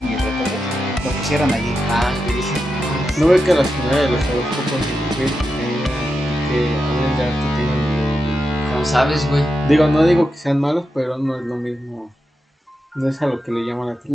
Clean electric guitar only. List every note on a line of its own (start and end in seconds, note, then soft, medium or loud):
0.00 0.17 G5 medium
0.18 0.46 G5 medium
0.45 0.84 C5 medium
0.84 0.99 B4 medium
0.97 1.49 E5 loud
1.49 2.01 D5 medium
2.02 2.29 D5 medium
2.30 2.55 C5 medium
2.56 2.82 B4 medium
2.82 3.08 C5 medium
3.09 3.92 D5 loud
3.94 4.76 D5 medium
5.40 5.57 D5 medium
5.85 10.15 D5 medium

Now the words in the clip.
mis retoques, lo pusieron allí. Ah, yo dije, no. No veo que la señora de los horóscopos ni los güeyes que tengan, que hablen de arte tengan millones de visitas. ¿Cómo sabes, güey? Digo, no digo que sean malos, pero no es lo mismo. No es a lo que le llama la atención.